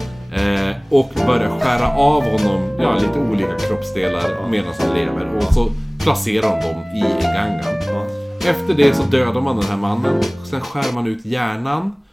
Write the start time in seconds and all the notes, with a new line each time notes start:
Already playing: B1
0.37 kick, snare
0.55 C2, brush sweep, kick, snare
0.76 A1
0.96 G1
1.16 E2 E3 G3 A3 D4 F5, kick, snare, hi-hat pedal
1.61 D#5
1.77 D2, brush sweep, kick, snare
1.82 E5
2.21 D5
2.37 C2, kick, snare, hi-hat pedal
2.43 C5
2.79 A#2 E3 G3 D4
2.84 B4
2.98 A#1, brush sweep, kick, snare
3.02 A#4
3.42 B4
3.58 G1 C5, kick, snare, hi-hat pedal
4.03 D5
4.19 A1 C5, brush sweep, kick, snare
4.24 C#5
4.79 C#2 E3 G3 B3 C#4, kick, snare, hi-hat pedal
5.40 D2, brush sweep, kick, snare
5.99 G2, kick, snare, hi-hat pedal
6.40 E5, muted upright bass stroke, snare
6.60 F2, brush sweep, kick, snare
7.01 F3 G3 C4 E4
7.20 E2, kick, snare, hi-hat pedal
7.24 F5
7.62 D5, snare
7.80 G2, brush sweep, kick, snare
7.87 C5
8.40 F2, kick, snare, hi-hat pedal
8.46 A#4
8.81 E3 G#3 A#3 C#4, snare
9.01 F#2, brush sweep, kick, snare
9.61 G#2, kick, snare, hi-hat pedal
10.03 G3 A3 C4 F4
10.21 F2, snare
10.63 snare
10.82 snare, hi-hat pedal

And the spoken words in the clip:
Eh, och börjar skära av honom, ja, lite olika kroppsdelar medan han lever. Och så placerar de dem i en gangan. Efter det så dödar man den här mannen. Sen skär man ut hjärnan.